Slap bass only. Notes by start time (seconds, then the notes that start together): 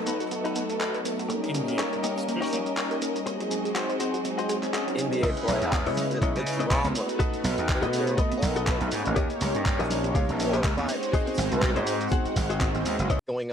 5.23 C#2
5.48 B1
5.62 E2
5.87 C#3
6.22 B1
6.36 C#3
6.71 B2
6.84 C#2
7.44 B1
7.58 D#2
7.83 B2
8.32 muted slap bass stroke
8.43 B1
8.81 B1
8.92 G#2
9.07 A1
9.17 D#2
9.41 C#2
9.55 G2
9.80 A#1
10.15 C#2
10.30 A#1
10.64 C#2
10.78 D#2
11.38 G#1
11.52 C2
11.76 G#2
12.25 muted slap bass stroke
12.36 G#1
12.75 G#1
12.85 D#2
12.99 F#1
13.10 C#2